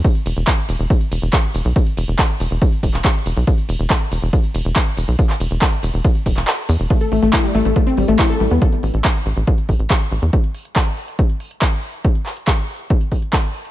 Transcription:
<<
  \new Staff \with { instrumentName = "Synth pluck" } { \time 4/4 \key e \minor \tempo 4 = 140 r1 | r1 | r1 | r1 |
a16 a'16 a16 a16 e'16 g16 a16 a16 a16 c'16 g16 a16 e'16 a'16 g16 b16 | r1 | r1 | r1 | }
  \new Staff \with { instrumentName = "Analog synth bass" } { \clef bass \time 4/4 \key e \minor r8 e,,16 e,,16 r8 e,,16 e,,16 r8 e,,16 e,,16 r8 e,,16 b,,16 | r8 e,,16 e,,16 r8 e,,16 e,,16 r8 e,,16 e,,16 r8 e,,16 b,,16 | r8 e,,16 e,,16 r8 e,,16 e,,16 r8 e,,16 e,,16 r8 e,,16 b,,16 | r8 e,,16 e,,16 r8 e,,16 e,,16 r8 e,,16 e,,16 r8 e,16 e,,16 |
r8 a,,16 a,,16 r8 a,,16 a,,16 r8 a,,16 a,,16 r8 a,,16 e,16 | r8 a,,16 a,,16 r8 a,,16 a,,16 r8 a,,16 a,,16 r8 a,,16 e,16 | r1 | r1 | }
  \new DrumStaff \with { instrumentName = "Drums" } \drummode { \time 4/4 <hh bd tamb>16 <hh tamb>16 <hho cymr tamb>16 <hh tamb>16 <hc hh bd tamb>16 hh16 <hho cymr tamb>16 <hh tamb>16 <hh bd tamb>16 <hh tamb>16 <hho cymr tamb>16 <hh tamb>16 <hc hh bd tamb>16 hh16 <hho cymr tamb>16 <hh tamb>16 | <hh bd tamb>16 <hh tamb>16 <hho cymr tamb>16 <hh tamb>16 <hc hh bd tamb>16 hh16 <hho cymr tamb>16 <hh tamb>16 <hh bd tamb>16 <hh tamb>16 <hho bd cymr tamb>16 <hc hh tamb>16 <hc hh bd tamb>16 hh16 <hho cymr tamb>16 <hh tamb>16 | <hh bd tamb>16 <hh tamb>16 <hho cymr tamb>16 <hh tamb>16 <hc hh bd tamb>16 hh16 <hho cymr tamb>16 <hh tamb>16 <hh bd tamb>16 <hh tamb>16 <hho cymr tamb>16 <hh tamb>16 <hc hh bd tamb>16 hh16 <hho cymr tamb>16 <hh tamb>16 | <hh bd tamb>16 <hc hh tamb>16 <hho cymr tamb>16 <hh tamb>16 <hc hh bd tamb>16 <hh tamb>16 <hho cymr tamb>16 <hh tamb>16 <hh bd tamb>16 <hh tamb>16 <hho bd cymr tamb>16 <hc hh tamb>16 <hc hh tamb>16 <hh tamb>16 <hho cymr tamb>16 <hh tamb>16 |
<hh bd>16 hh16 hho16 hh16 <hc hh bd>16 hh16 hho16 hh16 <hh bd>16 hh16 hho16 hh16 <hc hh bd>16 hh16 hho16 hh16 | <hh bd>16 hh16 hho16 hh16 <hc hh bd>16 hh16 hho16 hh16 <hh bd>16 hh16 <hho bd>16 hh16 <hc hh bd>16 hh16 hho16 hh16 | <hh bd>16 hh16 hho16 hh16 <hc hh bd>16 hh16 hho16 hh16 <hh bd>16 hh16 hho16 hh16 <hc hh bd>16 hh16 hho16 hh16 | <hh bd>16 hh16 <hc hho>16 hh16 <hc hh bd>16 hh16 hho16 hh16 <hh bd>16 hh16 <hho bd>16 hh16 <hc hh bd>16 hh16 hho16 hh16 | }
>>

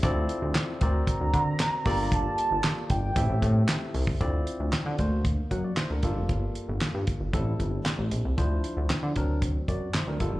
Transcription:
<<
  \new Staff \with { instrumentName = "Soft synth lead" } { \time 4/4 \key d \minor \tempo 4 = 115 r4. bes''2~ bes''8 | a''4. g''2 r8 | r1 | r1 |
r1 | }
  \new Staff \with { instrumentName = "Tine electric piano" } { \time 4/4 \key d \minor << { r1 | r1 | r2 r8 <bes' fis''>16 <fis' d''>16 <e' c''>16 <d' bes'>8 r16 | r1 |
r2 r8 <fis' d''>8 <e' c''>16 <d' bes'>8 r16 | } \\ { <c' e' f' a' d''>4. <c' fis' bes' c'' d''>2 <bes f' g' a' d''>8~ | <bes f' g' a' d''>2 <c' e' g' a' e''>2 | <c' e' f' d''>4. <bes d' fis' c''>2 <g bes f' a'>8~ | <g bes f' a'>2 <g c' e' a'>2 |
<f d' e' c''>4. <fis c' d' bes'>2 <g bes f' a'>8 | } >> }
  \new Staff \with { instrumentName = "Analog synth bass" } { \clef bass \time 4/4 \key d \minor d,8 r16 d,16 r8 d,8 r16 d,16 d8 r8 g,,8~ | g,,8 r16 g,,16 r8 g,,8 a,,16 a,,16 a,8 r8 c,8 | d,8 r16 d,16 d16 d16 d,4 fis,8 r16 d,16 g,,16 f,,16 | g,,8 r16 g,,16 g,16 g,16 r16 g,,16 a,,8 g,,8 r16 a,,16 bes,,16 c,16 |
d,8 r16 d,16 d16 d16 d,4 fis,8 r16 d,16 g,,16 f,,16 | }
  \new DrumStaff \with { instrumentName = "Drums" } \drummode { \time 4/4 <hh bd>8 hh8 <hc hh sn>8 <hh bd>8 <hh bd>8 <hh bd>8 <hc hh sn>8 <hho bd>8 | <hh bd>8 hh8 <hc hh sn>8 <hh bd>8 <hh bd>8 <hh bd>8 <hc hh sn>8 hho16 bd16 | <hh bd>8 hh8 <hc hh sn>8 <hh bd>8 <hh bd>8 <hh bd>8 <hc hh sn>8 <hh bd>8 | <hh bd>8 hh8 <hc hh sn>8 <hh bd>8 <hh bd>8 <hh bd>8 <hc hh sn>8 hh8 |
<hh bd>8 hh8 <hc hh sn>8 <hh bd>8 <hh bd>8 <hh bd>8 <hc hh sn>8 <hh bd>8 | }
>>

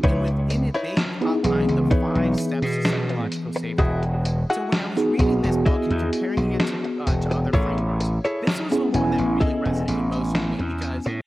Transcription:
<<
  \new Staff \with { instrumentName = "Clean electric guitar" } { \time 4/4 \key e \major \tempo 4 = 64 <dis' e' b' cis''>16 r8 <dis' e' b' cis''>16 r4 <dis' e' b' cis''>8 r4. | <e' fis' gis' dis''>16 r8 <e' fis' gis' fis''>16 r4 <e' fis' gis' dis''>8 r4. | <e' gis' a' cis''>16 r8 <e' gis' a' cis''>16 r4 <e' gis' a' dis''>8 r4. | }
  \new Staff \with { instrumentName = "Tine electric piano" } { \time 4/4 \key e \major r4 r16 <b dis' e' gis'>16 <e b gis'>2~ <e b gis'>8 | r4 r16 <b dis' fis' gis'>16 <b fis' gis'>2~ <b fis' gis'>8 | r4 r16 <b cis' e' gis'>16 <b cis' e' gis''>2~ <b cis' e' gis''>8 | }
  \new Staff \with { instrumentName = "Slap bass" } { \clef bass \time 4/4 \key e \major cis,8. r8. b,,16 cis,16 r16 b,,16 r16 b,8. r8 | e,,8. r8. b,,16 e,,16 r16 e,16 r16 b,,16 r8 e,,8 | a,,8. r8. e,,16 a,,16 r16 e,,16 a,,8. e,8 a,16 | }
  \new DrumStaff \with { instrumentName = "Drums" } \drummode { \time 4/4 <hh bd tamb>16 hh16 <hh tamb>16 <hh tamb>16 <hh sn tamb>16 hh16 <hh tamb>16 <hh tamb>16 <hh bd tamb>16 hh16 <hh tamb>16 <hh tamb>16 <hh sn tamb>16 hh16 <hh tamb>16 <hh tamb>16 | <hh bd tamb>16 hh16 <hh tamb>16 <hh tamb>16 <hh sn tamb>16 hh16 <hh bd tamb>16 <hh tamb>16 <hh bd tamb>16 hh16 <hh tamb>16 <hh tamb>16 <hh sn tamb>16 hh16 <hh bd tamb>16 <hh tamb>16 | <hh bd tamb>16 hh16 <hh tamb>16 <hh tamb>16 <hh sn tamb>16 hh16 <hh tamb>16 <hh tamb>16 <hh bd tamb>16 hh16 <hh tamb>16 <hh tamb>16 <hh sn tamb>16 hh16 <hh tamb>16 <hh tamb>16 | }
>>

